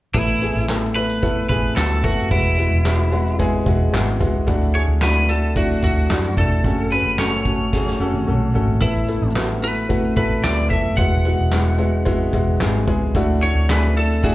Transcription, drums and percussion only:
0.14 kick, closed hi-hat
0.42 closed hi-hat
0.68 snare, clap, closed hi-hat
0.96 closed hi-hat
1.09 closed hi-hat
1.23 kick, closed hi-hat
1.50 kick, closed hi-hat
1.77 snare, clap, closed hi-hat
2.04 kick, closed hi-hat
2.31 kick, closed hi-hat
2.45 closed hi-hat
2.59 closed hi-hat
2.85 snare, clap, closed hi-hat
3.12 closed hi-hat
3.27 closed hi-hat
3.40 kick, closed hi-hat
3.66 kick, closed hi-hat
3.94 snare, clap, closed hi-hat
4.21 kick, closed hi-hat
4.48 kick, closed hi-hat
4.61 closed hi-hat
4.75 closed hi-hat
5.01 snare, clap, closed hi-hat
5.28 closed hi-hat
5.56 kick, closed hi-hat
5.83 kick, closed hi-hat
6.10 snare, clap, closed hi-hat
6.37 kick, closed hi-hat
6.64 kick, closed hi-hat
6.91 closed hi-hat
7.18 snare, clap, closed hi-hat
7.45 kick, closed hi-hat
7.73 kick, snare
7.87 snare
8.14 high tom
8.27 mid tom
8.54 floor tom
8.67 floor tom
8.81 kick, closed hi-hat
8.95 closed hi-hat
9.08 closed hi-hat
9.35 snare, clap, closed hi-hat
9.63 closed hi-hat
9.90 kick, closed hi-hat
10.17 kick, closed hi-hat
10.44 snare, clap, closed hi-hat
10.71 kick, closed hi-hat
10.98 kick, closed hi-hat
11.25 closed hi-hat
11.51 snare, clap, closed hi-hat
11.79 closed hi-hat
12.06 kick, closed hi-hat
12.33 kick, closed hi-hat
12.60 snare, clap, closed hi-hat
12.88 kick, closed hi-hat
13.15 kick, closed hi-hat
13.42 closed hi-hat
13.69 snare, clap, closed hi-hat
13.96 closed hi-hat
14.10 closed hi-hat
14.24 kick, closed hi-hat

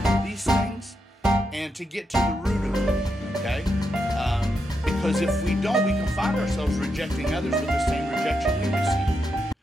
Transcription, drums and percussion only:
0.05 kick, snare
0.48 kick, snare
1.25 kick, snare
2.14 kick, snare
2.45 kick, cross-stick, ride
2.74 cross-stick, ride
2.89 kick, ride
3.05 kick, cross-stick, ride
3.35 cross-stick, ride
3.49 kick, ride
3.66 kick, cross-stick, ride
3.81 cross-stick
3.95 ride
4.09 kick, cross-stick, ride
4.26 kick, ride
4.42 cross-stick
4.56 ride
4.70 kick, cross-stick, ride
4.86 kick, cross-stick, ride
5.16 cross-stick, ride
5.30 kick, ride
5.46 kick, cross-stick, ride
5.75 cross-stick, ride
5.90 kick, ride
6.07 kick, cross-stick, ride
6.22 cross-stick
6.36 ride
6.50 kick, cross-stick, ride
6.66 kick, ride
6.82 cross-stick
6.96 ride
7.10 kick, cross-stick, ride
7.26 kick, cross-stick, ride
7.56 cross-stick, ride
7.70 kick, ride
7.87 kick, cross-stick, ride
8.17 cross-stick, ride
8.31 kick, ride
8.47 kick, cross-stick, ride
8.63 cross-stick
8.76 ride
8.90 kick, cross-stick, ride
9.07 kick, ride
9.23 cross-stick
9.37 ride

